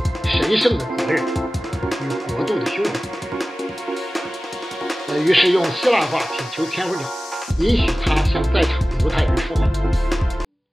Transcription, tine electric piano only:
0.34 0.42 C4 medium
0.34 0.42 E4 medium
0.34 0.42 F4 medium
0.34 0.42 A4 loud
0.61 0.67 C4 medium
0.61 0.67 E4 medium
0.61 0.67 F4 medium
0.61 0.67 A4 medium
0.89 0.95 C4 medium
0.89 0.95 E4 medium
0.89 0.95 F4 medium
0.89 0.95 A4 medium
0.98 1.04 C4 medium
0.98 1.04 E4 medium
0.98 1.04 F4 medium
0.98 1.04 A4 medium
1.08 1.34 C4 medium
1.08 1.34 E4 medium
1.08 1.34 F4 medium
1.08 1.34 A4 medium
1.36 1.45 C4 medium
1.36 1.45 E4 medium
1.36 1.45 F4 medium
1.36 1.45 A4 medium
1.83 1.88 C#4 medium
1.83 1.88 F4 medium
1.83 1.88 F#4 medium
1.83 1.88 A#4 loud
2.10 2.16 C#4 medium
2.10 2.16 F4 medium
2.10 2.16 F#4 medium
2.10 2.16 A#4 medium
2.38 2.44 C#4 medium
2.38 2.44 F4 medium
2.38 2.44 F#4 medium
2.38 2.44 A#4 loud
2.57 2.62 C#4 medium
2.57 2.62 F4 medium
2.57 2.63 F#4 medium
2.57 2.62 A#4 medium
3.32 3.40 C#4 medium
3.32 3.40 F4 medium
3.32 3.40 F#4 medium
3.32 3.40 A#4 medium
3.59 3.65 C#4 medium
3.59 3.65 F4 medium
3.59 3.65 F#4 medium
3.59 3.65 A#4 medium
3.88 3.93 C#4 medium
3.88 3.93 F4 medium
3.88 3.93 F#4 medium
3.88 3.93 A#4 medium
4.81 4.86 C#4 medium
4.81 4.86 F4 medium
4.81 4.86 F#4 medium
4.81 4.86 A#4 loud
5.08 5.14 C#4 medium
5.08 5.14 F4 medium
5.08 5.14 F#4 medium
5.08 5.14 A#4 medium
5.37 5.42 C#4 loud
5.37 5.42 F4 medium
5.37 5.42 F#4 medium
5.37 5.42 A#4 loud
5.55 5.61 C#4 medium
5.55 5.61 F4 medium
5.55 5.61 F#4 medium
5.55 5.61 A#4 medium
6.30 6.38 C#4 medium
6.30 6.38 F4 medium
6.30 6.38 F#4 medium
6.30 6.38 A#4 loud
6.57 6.63 C#4 medium
6.57 6.63 F4 medium
6.57 6.63 F#4 medium
6.57 6.63 A#4 medium
6.86 6.91 C#4 medium
6.86 6.91 F4 medium
6.86 6.91 F#4 medium
6.86 6.91 A#4 medium
6.94 7.00 C#4 medium
6.94 7.00 F4 medium
6.94 7.00 F#4 medium
6.94 7.00 A#4 medium
7.04 7.30 C#4 medium
7.04 7.30 F4 medium
7.04 7.30 F#4 medium
7.04 7.30 A#4 loud
7.32 7.41 C#4 medium
7.32 7.41 F4 medium
7.32 7.41 F#4 medium
7.32 7.41 A#4 loud
7.79 7.84 C4 medium
7.79 7.84 E4 medium
7.79 7.84 F4 medium
7.79 7.84 A4 loud
8.06 8.12 C4 medium
8.06 8.12 E4 medium
8.06 8.12 F4 medium
8.06 8.12 A4 medium
8.35 8.40 C4 loud
8.35 8.40 E4 medium
8.35 8.40 F4 medium
8.35 8.40 A4 loud
8.54 8.59 C4 medium
8.54 8.59 E4 medium
8.54 8.59 F4 medium
8.54 8.59 A4 medium
9.28 9.36 C4 medium
9.28 9.36 E4 medium
9.28 9.36 F4 medium
9.28 9.36 A4 loud
9.56 9.61 C4 medium
9.56 9.61 E4 medium
9.56 9.61 F4 medium
9.56 9.61 A4 medium
9.84 9.89 C4 medium
9.84 9.89 E4 medium
9.84 9.89 F4 medium
9.84 9.89 A4 medium

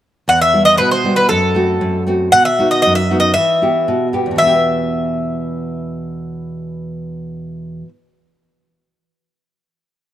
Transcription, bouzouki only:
0.29 0.40 F#5 medium
0.41 0.65 E5 medium
0.65 0.75 D#5 medium
0.77 0.91 B4 medium
0.77 0.80 C5 medium
0.91 1.16 C5 medium
1.16 1.28 B4 medium
1.29 2.02 A4 medium
2.32 2.45 F#5 medium
2.45 2.71 E5 medium
2.71 2.81 D#5 medium
2.82 2.95 D#5 medium
2.95 3.19 E5 medium
3.20 3.33 D#5 medium
3.34 4.07 E5 medium
4.38 7.88 E5 medium

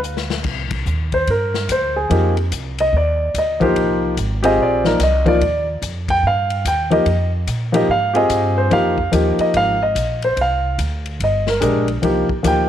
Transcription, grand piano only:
1.14 1.27 C5 medium
1.30 1.67 A#4 medium
1.72 1.96 C5 medium
1.96 2.34 G#4 medium
2.10 2.33 F3 medium
2.10 2.33 A#3 soft
2.10 2.34 D#4 soft
2.10 2.34 G4 medium
2.80 2.93 D#5 medium
2.97 3.33 D5 medium
3.38 3.62 D#5 medium
3.60 4.13 F3 medium
3.60 4.14 A#3 medium
3.60 4.14 D#4 medium
3.60 4.14 G4 medium
3.60 4.00 C5 medium
4.43 4.82 C4 medium
4.43 4.82 F4 medium
4.43 4.81 G4 medium
4.43 4.82 G#4 medium
4.43 4.58 D#5 medium
4.62 4.99 D5 medium
4.84 4.98 F3 medium
4.84 4.98 A#3 medium
4.84 4.98 D#4 medium
4.84 4.98 A#4 medium
5.03 5.27 D#5 medium
5.25 5.39 F3 medium
5.25 5.39 A#3 medium
5.25 5.39 D#4 medium
5.25 5.40 F4 medium
5.25 5.65 D5 medium
6.10 6.24 G5 medium
6.27 6.64 F5 medium
6.68 6.92 G5 medium
6.90 7.04 F3 medium
6.90 7.04 A#3 medium
6.90 7.05 D#4 medium
6.90 7.05 G4 medium
6.90 7.30 D#5 medium
7.72 7.86 F3 medium
7.72 7.87 A#3 medium
7.72 7.87 D#4 medium
7.72 7.87 G4 medium
7.72 7.89 D#5 medium
7.91 8.15 F5 medium
8.14 8.68 C4 medium
8.14 8.68 F4 medium
8.14 8.67 G4 medium
8.14 8.69 G#4 medium
8.14 8.54 D#5 medium
8.58 8.71 C5 medium
8.70 8.94 F3 medium
8.70 8.95 A#3 medium
8.70 8.95 D#4 medium
8.70 8.95 G4 medium
8.70 9.11 F5 medium
9.12 9.75 F3 medium
9.12 9.75 A#3 medium
9.12 9.75 D#4 medium
9.12 9.76 G4 medium
9.41 9.54 D#5 medium
9.57 9.81 F5 medium
9.83 10.20 D#5 medium
10.24 10.38 C5 medium
10.41 10.78 F5 medium
11.24 11.47 D#5 medium
11.49 11.61 A#4 medium
11.60 11.84 G#3 medium
11.60 11.85 D4 medium
11.60 11.85 G4 medium
11.60 11.86 A#4 medium
12.02 12.26 F3 medium
12.02 12.26 A#3 soft
12.02 12.26 D#4 medium
12.02 12.27 G4 medium
12.43 12.67 F3 medium
12.43 12.67 A#3 soft
12.43 12.67 D#4 soft
12.43 12.68 G4 medium
12.47 12.68 G5 medium

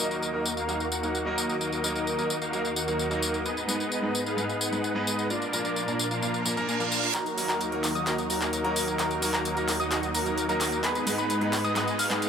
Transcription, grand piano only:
0.00 0.31 F#3 medium
0.00 0.31 A#3 medium
0.00 0.31 D#4 medium
0.00 0.31 A#4 medium
0.33 0.44 F#3 medium
0.33 0.45 A#3 medium
0.33 0.45 D#4 medium
0.33 0.45 A#4 medium
0.68 0.75 F#3 medium
0.68 0.75 A#3 medium
0.68 0.75 D#4 medium
0.68 0.75 A#4 medium
1.02 1.23 F#3 medium
1.02 1.23 A#3 medium
1.02 1.23 D#4 medium
1.02 1.24 A#4 medium
1.25 1.80 F#3 medium
1.25 1.81 A#3 medium
1.25 1.81 D#4 medium
1.25 1.81 A#4 loud
1.83 2.15 F#3 medium
1.83 2.15 A#3 medium
1.83 2.16 D#4 medium
1.83 2.16 A#4 medium
2.18 2.29 F#3 medium
2.18 2.29 A#3 medium
2.18 2.29 D#4 medium
2.18 2.29 A#4 medium
2.52 2.59 F#3 medium
2.52 2.60 A#3 medium
2.52 2.60 D#4 medium
2.52 2.60 A#4 medium
2.87 3.08 F#3 medium
2.87 3.08 A#3 medium
2.87 3.08 D#4 medium
2.87 3.08 A#4 medium
3.10 3.44 F#3 medium
3.10 3.44 A#3 medium
3.10 3.44 D#4 medium
3.10 3.44 A#4 loud
3.68 4.00 G#2 medium
3.68 4.00 G#3 medium
3.68 4.00 B3 medium
3.68 4.00 D#4 medium
3.68 4.00 B4 medium
4.02 4.14 G#2 medium
4.02 4.14 G#3 medium
4.02 4.14 B3 medium
4.02 4.14 D#4 medium
4.02 4.14 B4 medium
4.37 4.44 G#2 medium
4.37 4.44 G#3 medium
4.37 4.44 B3 medium
4.37 4.45 D#4 medium
4.37 4.45 B4 medium
4.71 4.92 G#2 medium
4.71 4.92 G#3 medium
4.71 4.92 B3 medium
4.71 4.93 D#4 medium
4.71 4.93 B4 medium
4.95 5.28 G#2 medium
4.95 5.28 G#3 medium
4.95 5.28 B3 medium
4.95 5.29 D#4 medium
4.95 5.29 B4 loud
5.52 5.85 A#2 medium
5.52 5.85 F3 medium
5.52 5.85 A#3 medium
5.52 5.85 D4 medium
5.52 5.85 A#4 medium
5.87 5.98 A#2 medium
5.87 5.98 F3 medium
5.87 5.98 A#3 medium
5.87 5.99 D4 medium
5.87 5.99 A#4 medium
6.22 6.29 A#2 medium
6.22 6.29 F3 medium
6.22 6.29 A#3 medium
6.22 6.29 D4 medium
6.22 6.29 A#4 medium
6.45 6.55 A#2 medium
6.45 6.55 F3 medium
6.45 6.55 A#3 medium
6.45 6.55 D4 medium
6.45 6.55 A#4 medium
6.56 6.77 A#2 medium
6.56 6.77 F3 medium
6.56 6.77 A#3 medium
6.56 6.77 D4 medium
6.56 6.77 A#4 loud
6.79 7.13 A#2 medium
6.79 7.13 F3 medium
6.79 7.13 A#3 medium
6.79 7.13 D4 medium
6.79 7.13 A#4 medium
7.37 7.69 F#3 medium
7.37 7.69 A#3 medium
7.37 7.70 D#4 medium
7.37 7.70 A#4 medium
7.72 7.83 F#3 medium
7.72 7.83 A#3 medium
7.72 7.83 D#4 medium
7.72 7.83 A#4 medium
8.06 8.13 F#3 medium
8.06 8.14 A#3 medium
8.06 8.14 D#4 medium
8.06 8.14 A#4 medium
8.41 8.61 F#3 medium
8.41 8.62 A#3 medium
8.41 8.62 D#4 medium
8.41 8.62 A#4 medium
8.63 9.19 F#3 medium
8.63 9.19 A#3 medium
8.63 9.20 D#4 medium
8.63 9.20 A#4 loud
9.22 9.54 F#3 medium
9.22 9.54 A#3 medium
9.22 9.54 D#4 medium
9.22 9.54 A#4 medium
9.56 9.67 F#3 medium
9.56 9.68 A#3 medium
9.56 9.68 D#4 medium
9.56 9.68 A#4 medium
9.91 9.98 F#3 medium
9.91 9.98 A#3 medium
9.91 9.98 D#4 medium
9.91 9.99 A#4 medium
10.25 10.46 F#3 medium
10.25 10.46 A#3 medium
10.25 10.46 D#4 medium
10.25 10.47 A#4 medium
10.48 10.82 F#3 medium
10.48 10.82 A#3 medium
10.48 10.82 D#4 medium
10.48 10.83 A#4 loud
11.06 11.38 G#2 medium
11.06 11.38 G#3 medium
11.06 11.39 B3 medium
11.06 11.39 D#4 medium
11.06 11.39 B4 medium
11.41 11.52 G#2 medium
11.41 11.52 G#3 medium
11.41 11.52 B3 medium
11.41 11.52 D#4 medium
11.41 11.53 B4 medium
11.75 11.83 G#2 medium
11.75 11.83 G#3 medium
11.75 11.83 B3 medium
11.75 11.83 D#4 medium
11.75 11.83 B4 medium
12.10 12.28 G#2 medium
12.10 12.28 G#3 medium
12.10 12.28 B3 medium
12.10 12.28 D#4 medium
12.10 12.28 B4 medium

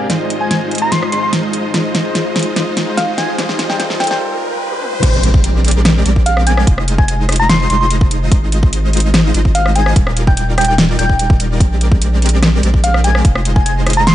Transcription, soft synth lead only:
0.41 0.47 G#5 medium
0.51 0.58 G#5 medium
0.82 0.90 A#5 medium
0.92 1.10 C6 medium
1.12 1.19 C6 medium
1.23 1.29 C6 medium
2.97 3.12 F5 medium
3.18 3.32 G#5 medium
3.70 3.76 G5 medium
3.79 3.86 G5 medium
4.00 4.07 G5 medium
4.11 4.17 G5 medium
6.26 6.40 F5 loud
6.47 6.61 G#5 medium
6.98 7.05 G#5 medium
7.08 7.15 G#5 medium
7.40 7.48 A#5 medium
7.49 7.68 C6 medium
7.70 7.77 C6 medium
7.81 7.87 C6 medium
9.55 9.69 F5 loud
9.76 9.90 G#5 medium
10.27 10.34 G5 medium
10.37 10.44 G5 medium
10.58 10.65 G5 medium
10.68 10.75 G5 medium
10.99 11.30 G5 medium
12.84 12.98 F5 loud
13.04 13.19 G#5 medium
13.56 13.62 G#5 medium
13.66 13.73 G#5 medium
13.97 14.05 A#5 medium
14.07 14.14 C6 loud

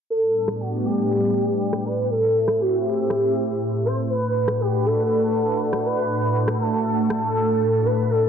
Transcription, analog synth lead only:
0.10 0.62 A4 loud
0.60 0.85 F#4 medium
0.85 1.87 G4 loud
1.85 2.12 B4 loud
2.10 2.62 A4 loud
2.60 2.87 F#4 medium
2.85 3.85 G4 loud
3.85 3.96 C5 loud
4.10 4.62 B4 loud
4.60 4.87 G4 loud
4.85 5.85 A4 loud
5.85 6.62 B4 loud
6.60 7.10 A4 loud
7.10 7.87 A4 loud
7.85 8.12 B4 loud
8.10 8.28 A4 loud

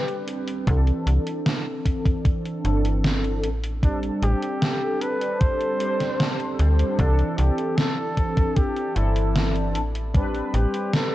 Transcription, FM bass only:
0.67 0.91 C2 loud
1.06 1.19 C2 medium
2.65 3.45 G1 medium
3.44 4.10 A1 medium
4.22 4.35 A1 medium
6.59 6.84 D2 medium
6.99 7.23 C2 loud
7.39 7.51 C2 medium
8.96 9.77 G1 medium
9.75 10.42 A1 medium
10.54 10.66 A1 medium

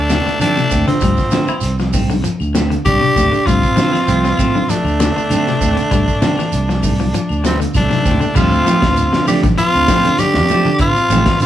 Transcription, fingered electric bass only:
0.00 0.19 D2 medium
0.26 muted fingered electric bass stroke soft
0.40 0.53 D3 medium
0.71 0.84 D2 medium
0.87 0.99 D3 medium
1.02 1.15 D2 medium
1.32 1.45 D3 medium
1.48 muted fingered electric bass stroke soft
1.63 2.23 C2 medium
2.41 2.75 D2 medium
2.86 2.98 C2 medium
3.16 3.29 D2 medium
3.47 3.59 D2 medium
3.77 3.89 D3 loud
4.08 4.32 C2 loud
4.84 5.08 D2 loud
5.16 muted fingered electric bass stroke soft
5.30 5.43 D3 medium
5.61 5.73 D2 medium
5.78 5.88 D3 medium
5.91 6.04 D2 medium
6.22 6.35 D3 medium
6.38 muted fingered electric bass stroke soft
6.54 7.13 C2 medium
7.30 7.65 D2 medium
7.75 7.88 C2 medium
8.06 8.18 D2 medium
8.36 8.60 D2 medium
8.82 9.06 D2 medium
9.14 9.37 D3 medium
9.44 9.55 A1 loud
9.58 muted fingered electric bass stroke soft
9.75 9.86 D2 medium
10.05 10.36 D3 medium
10.35 10.46 F2 loud
10.65 10.89 D3 medium
11.10 11.23 A1 loud
11.40 11.46 D3 medium

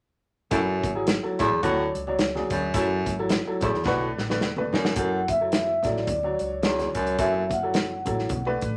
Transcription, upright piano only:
0.51 0.85 F#3 medium
0.51 0.85 E4 medium
0.51 0.85 A4 medium
0.95 1.13 F#3 medium
0.95 1.14 E4 medium
0.95 1.14 G#4 medium
1.23 1.52 F#3 medium
1.23 1.52 E4 medium
1.23 1.52 A4 medium
1.63 1.97 F#3 medium
1.63 1.97 D4 medium
1.63 1.97 C#5 medium
2.08 2.25 F#3 medium
2.08 2.25 D4 medium
2.08 2.25 C#5 medium
2.35 2.64 F#3 medium
2.35 2.64 D4 medium
2.35 2.64 G#4 medium
2.75 3.08 F#3 medium
2.75 3.08 E4 medium
2.75 3.08 A4 medium
3.19 3.37 F#3 medium
3.19 3.37 E4 medium
3.19 3.37 A4 medium
3.47 3.76 F#3 medium
3.47 3.76 E4 medium
3.47 3.76 A4 medium
3.87 4.20 A3 medium
3.87 4.20 D4 medium
3.87 4.20 B4 medium
4.30 4.48 A3 medium
4.30 4.48 D4 medium
4.30 4.48 B4 medium
4.58 4.86 A3 medium
4.58 4.87 D4 medium
4.58 4.87 B4 medium
4.96 5.30 F#3 medium
4.96 5.30 E4 medium
4.96 5.30 A4 medium
5.41 5.70 F#3 medium
5.41 5.70 E4 medium
5.41 5.70 A4 medium
5.85 6.08 F#3 medium
5.85 6.08 E4 medium
5.85 6.08 A4 medium
6.24 6.53 F#3 medium
6.24 6.53 D4 medium
6.24 6.53 C#5 medium
6.64 7.05 F#3 medium
6.64 7.05 D4 medium
6.64 7.05 C#5 medium
7.19 7.52 F#3 medium
7.19 7.53 E4 medium
7.19 7.53 A4 medium
7.63 7.92 F#3 medium
7.63 7.92 E4 medium
7.63 7.92 A4 medium
8.07 8.30 F#3 medium
8.07 8.30 E4 medium
8.07 8.30 A4 medium
8.46 8.75 A3 medium
8.46 8.75 D4 medium
8.46 8.75 B4 medium

